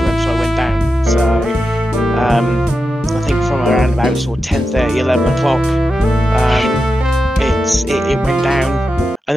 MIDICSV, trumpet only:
0, 0, Header, 1, 2, 480
1, 0, Start_track
1, 0, Key_signature, -1, "major"
1, 0, Tempo, 371517
1, 88, Time_signature, 4, 2, 24, 8
1, 11828, End_track
2, 0, Start_track
2, 0, Title_t, "Trumpet"
2, 0, Program_c, 0, 56
2, 0, Note_on_c, 0, 64, 106
2, 1377, Note_off_c, 0, 64, 0
2, 1391, Note_on_c, 0, 65, 77
2, 1872, Note_on_c, 0, 69, 91
2, 1892, Note_off_c, 0, 65, 0
2, 2502, Note_off_c, 0, 69, 0
2, 2530, Note_on_c, 0, 67, 81
2, 3012, Note_on_c, 0, 65, 85
2, 3031, Note_off_c, 0, 67, 0
2, 3478, Note_on_c, 0, 62, 72
2, 3498, Note_off_c, 0, 65, 0
2, 3951, Note_on_c, 0, 64, 74
2, 3971, Note_off_c, 0, 62, 0
2, 4252, Note_off_c, 0, 64, 0
2, 4264, Note_on_c, 0, 65, 76
2, 5160, Note_off_c, 0, 65, 0
2, 6173, Note_on_c, 0, 62, 76
2, 6613, Note_off_c, 0, 62, 0
2, 6675, Note_on_c, 0, 64, 91
2, 7626, Note_on_c, 0, 67, 82
2, 7646, Note_off_c, 0, 64, 0
2, 7807, Note_on_c, 0, 69, 96
2, 7826, Note_off_c, 0, 67, 0
2, 9060, Note_off_c, 0, 69, 0
2, 9084, Note_on_c, 0, 72, 92
2, 9510, Note_off_c, 0, 72, 0
2, 9569, Note_on_c, 0, 69, 93
2, 9993, Note_off_c, 0, 69, 0
2, 10209, Note_on_c, 0, 67, 77
2, 10636, Note_off_c, 0, 67, 0
2, 10693, Note_on_c, 0, 65, 85
2, 11160, Note_on_c, 0, 67, 81
2, 11179, Note_off_c, 0, 65, 0
2, 11480, Note_on_c, 0, 65, 73
2, 11500, Note_off_c, 0, 67, 0
2, 11828, Note_off_c, 0, 65, 0
2, 11828, End_track
0, 0, End_of_file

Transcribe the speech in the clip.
website went down. So, um, I think from around about sort of 10 11 o'clock, um, it, it, it went down. And